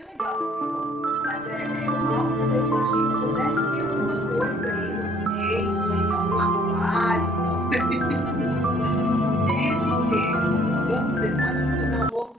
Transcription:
0.19 ambient pad C3 A3 D4 E4, synth texture E4 C5 D5 A5, synth keys A4, synth bell D6
0.40 synth keys E4
0.61 synth keys D4
1.04 synth bell E6
1.24 synth keys D4, synth bell G6
1.88 synth keys D4, synth bell D6
2.10 synth keys A4
2.52 synth keys D4
2.72 synth keys A4, synth bell C6
2.93 synth keys E4, synth bell E6
3.14 synth keys D4, synth bell D6
3.35 synth bell E6
3.57 ambient pad F2 F3 G#3 G5, synth texture F4 G#4 G5, synth keys G4, synth bell F6
3.78 synth keys F4
4.00 synth keys G#3
4.42 synth bell G6
4.63 synth keys G#3, synth bell G#6
5.26 synth keys G#3, synth bell E6
5.47 synth keys G4
5.90 synth keys G#3
6.11 synth keys G4, synth bell D6
6.32 synth keys F4, synth bell C6
6.53 synth keys G#3
6.94 ambient pad G2 D3 A3 B3 E5, synth keys F4, synth texture A4 B4 E5, synth bell D6
7.16 synth keys E4
7.38 synth keys B3
7.80 synth bell E6
8.01 synth keys B3, synth bell G6
8.64 synth keys B3, synth bell D6
8.86 synth keys F4
9.28 synth keys B3
9.49 synth keys F4, synth bell B5
9.70 synth keys E4, synth bell E6
9.91 synth keys B3, synth bell D6
10.12 synth bell E6
10.33 ambient pad D2 C4 F4, synth texture D4 C5 F5, synth keys F4, synth bell F6
10.54 synth keys D4
10.76 synth keys C4
11.17 synth bell G6
11.39 synth keys C4, synth bell A6
12.02 synth keys C4, synth bell E6

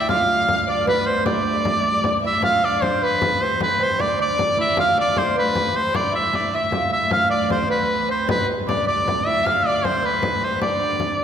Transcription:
Already playing: viola da gamba D2
0.00 fiddle G5
0.08 lute F4, fiddle F5, shawm F5, frame drum
0.29 frame drum
0.48 frame drum
0.67 lute D4, fiddle D5, shawm D5
0.87 lute B3, fiddle B4, shawm B4, frame drum
1.06 shawm C5, fiddle C5, frame drum
1.25 lute D4, shawm D5, fiddle D5, frame drum
1.34 fiddle E5
1.42 fiddle D5
1.49 fiddle E5
1.56 fiddle D5
1.64 fiddle E5, frame drum
1.72 fiddle D5
1.79 fiddle E5
1.85 fiddle D5, frame drum
2.04 frame drum
2.23 lute E4, fiddle E5, shawm E5
2.42 viola da gamba D2, lute F4, fiddle F5, shawm F5, frame drum
2.64 lute D4, shawm D5
2.82 fiddle C5, shawm C5, frame drum
3.02 lute B3, fiddle B4, shawm B4, frame drum
3.22 fiddle B4, frame drum
3.42 lute C4, fiddle C5, shawm C5, frame drum
3.59 lute B3, fiddle B4, shawm B4, frame drum
3.80 lute C4, fiddle C5, shawm C5
3.99 lute D4, fiddle D5, shawm D5, frame drum
4.19 lute D4, fiddle D5, shawm D5, frame drum
4.38 lute D4, frame drum
4.58 lute E4, shawm E5, frame drum
4.77 lute F4, fiddle F5, shawm F5, frame drum
4.98 lute D4, fiddle D5, shawm D5
5.16 fiddle C5, shawm C5, frame drum
5.30 fiddle C5
5.36 lute B3, fiddle B4, shawm B4, frame drum
5.55 frame drum
5.74 lute C4, fiddle C5, shawm C5, frame drum
5.93 lute D4, fiddle D5, shawm D5, frame drum
6.12 lute E4, fiddle E5, shawm E5, frame drum
6.33 shawm D5, frame drum
6.52 lute E4, fiddle E5, shawm E5
6.71 lute F4, frame drum
6.90 lute E4, fiddle E5, shawm E5
7.10 viola da gamba D2, lute F4, fiddle F5, shawm F5, frame drum
7.29 lute D4, shawm D5, fiddle D5
7.49 lute C4, fiddle C5, shawm C5, frame drum
7.69 lute B3, fiddle B4, shawm B4, frame drum
8.08 lute C4, fiddle C5, shawm C5, frame drum
8.29 lute B3, fiddle B4, shawm B4, frame drum
8.67 lute D4, fiddle D5, shawm D5, frame drum
8.86 lute D4, fiddle D5, shawm D5, frame drum
9.06 lute D4, fiddle D5, frame drum
9.25 lute E4, fiddle E5, shawm E5, frame drum
9.45 lute F4, fiddle F5, shawm F5, frame drum
9.65 fiddle D5, shawm D5
9.84 lute C4, fiddle C5, shawm C5, frame drum
10.02 lute B3, fiddle B4, shawm B4, frame drum
10.22 lute B3, frame drum
10.41 lute C4, shawm C5, frame drum
10.61 lute D4, fiddle D5, shawm D5, frame drum
11.00 frame drum

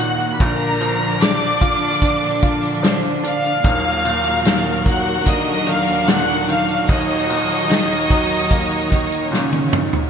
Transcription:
Already playing: grand piano D#1 D#2 A#2 F#3 A#3, string section D#2 D#3 F#4, cello section A#2 A#3, violin section F#5 F#6
0.00 grand piano D#3, closed hi-hat
0.20 closed hi-hat
0.34 violin section B5
0.40 grand piano A#1 A#2, string section A#2 F3 D4, cello section D3 D4, violin section A#4 A#5, kick, closed hi-hat
0.81 grand piano F3, closed hi-hat
1.21 grand piano D4, violin section D5 D6, snare, closed hi-hat
1.61 grand piano F4, kick, closed hi-hat
2.02 grand piano D4, kick, closed hi-hat
2.42 grand piano F4, kick, closed hi-hat
2.63 closed hi-hat
2.83 grand piano F3, snare, closed hi-hat
3.23 grand piano D4, violin section F5 F6, closed hi-hat
3.44 closed hi-hat
3.64 grand piano D#1 D#2, string section D#2 F#3 F#4 A#4, cello section A#2 A#3, kick, closed hi-hat
4.05 grand piano A#2, closed hi-hat
4.45 grand piano D#3, snare, closed hi-hat
4.86 grand piano F#3, violin section F#5 F#6, kick, closed hi-hat
5.26 cello section D3 D4, grand piano A#3, violin section D#5 D#6, kick, closed hi-hat
5.67 grand piano D#3, violin section F5 F6, closed hi-hat
5.87 closed hi-hat
6.08 grand piano A#2, violin section F#5 F#6, snare, closed hi-hat
6.48 grand piano D#3, violin section F5 F6, closed hi-hat
6.68 closed hi-hat
6.88 grand piano D#1 D#2, string section D#2 C#5, cello section D#3 D#4, violin section D#5 D#6, kick, closed hi-hat
7.30 grand piano A#2, closed hi-hat
7.69 grand piano D#3, snare, closed hi-hat
8.10 grand piano F#3, kick, closed hi-hat
8.51 grand piano A#3, kick, closed hi-hat
8.91 grand piano D#3, kick, closed hi-hat
9.12 closed hi-hat
9.32 grand piano A#2, cello section C#3 C#4, snare
9.53 high tom
9.72 grand piano D#3, mid tom
9.93 floor tom

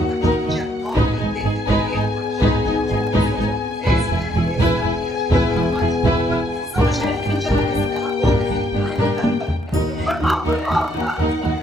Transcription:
Already playing: french horn section A#3 F#4, violin section F#5
0.22 double bass section D#2, cello section D#2, viola section D#4, violin section A#4, taiko
0.47 double bass section D#2, cello section D#2, viola section D#4, violin section D#4
0.95 double bass section G#1, cello section G#2, french horn section B3 G#4, viola section D#4, violin section B4 G#5, taiko
1.19 double bass section G#1, cello section G#2, viola section D#4, violin section D#4
1.44 double bass section G#1, cello section G#2, viola section D#4, violin section G#4
1.68 double bass section G#1, cello section G#2, viola section D#4, violin section B4, taiko
1.93 double bass section G#1, cello section G#2, violin section D#4, viola section D#4
2.41 double bass section G#1, cello section G#2, viola section D#4, violin section B4, taiko
2.65 double bass section G#1, cello section G#2, violin section D#4, viola section D#4
2.89 double bass section G#1, cello section G#2, viola section D#4, violin section G#4
3.13 double bass section G#1, cello section G#2, viola section D#4, violin section B4, taiko
3.37 double bass section G#1, cello section G#2, violin section D#4, viola section D#4
3.86 double bass section E1, cello section E2, french horn section B3 G#4, viola section E4, violin section B4 G#5, taiko
4.10 double bass section E1, cello section E2, violin section E4, viola section E4
4.35 double bass section E1, cello section E2, viola section E4, violin section G#4
4.58 double bass section E1, cello section E2, viola section E4, violin section B4, taiko
4.83 double bass section E1, cello section E2, violin section E4, viola section E4
5.31 double bass section E1, cello section E2, viola section E4, violin section B4, taiko
5.55 double bass section E1, cello section E2, violin section E4, viola section E4
5.80 double bass section E1, cello section E2, viola section E4, violin section G#4
6.04 double bass section E1, cello section E2, viola section E4, violin section B4, taiko
6.29 double bass section E1, cello section E2, violin section E4, viola section E4
6.77 double bass section G1, cello section G2, french horn section A#3 G4, viola section D4, violin section A#4 G5, taiko
7.02 double bass section G1, cello section G2, violin section D4, viola section D4
7.25 double bass section G1, cello section G2, viola section D4, violin section G4
7.49 double bass section G1, cello section G2, viola section D4, violin section A#4, taiko
7.75 double bass section G1, cello section G2, violin section D4, viola section D4
8.23 double bass section G1, cello section G2, viola section D4, violin section A#4, taiko
8.49 double bass section G1, cello section G2, viola section D4, violin section D4
8.74 double bass section G1, cello section G2, viola section D4, violin section G4
8.98 double bass section G1, cello section G2, viola section D4, violin section A#4, taiko low-mid
9.22 double bass section G1, cello section G2, violin section D4, viola section D4, taiko high
9.48 taiko low
9.72 double bass section D#2, cello section D#2, timpani D#3, viola section D#4, violin section A#4 F#5, taiko, triangle
9.96 double bass section D#2, cello section D#2, viola section D#4, violin section F#4
10.20 double bass section D#2, cello section D#2, french horn section A#3 F#4, viola section D#4, violin section D#4
10.45 double bass section D#2, cello section D#2, viola section D#4, violin section A#4
10.70 double bass section D#2, cello section D#2, viola section D#4, violin section F#4
10.94 double bass section D#2, cello section D#2, french horn section A#3 F#4, viola section D#4, violin section D#4
11.19 double bass section D#2, cello section D#2, viola section D#4, violin section A#4
11.43 double bass section D#2, cello section D#2, viola section D#4, violin section F#4

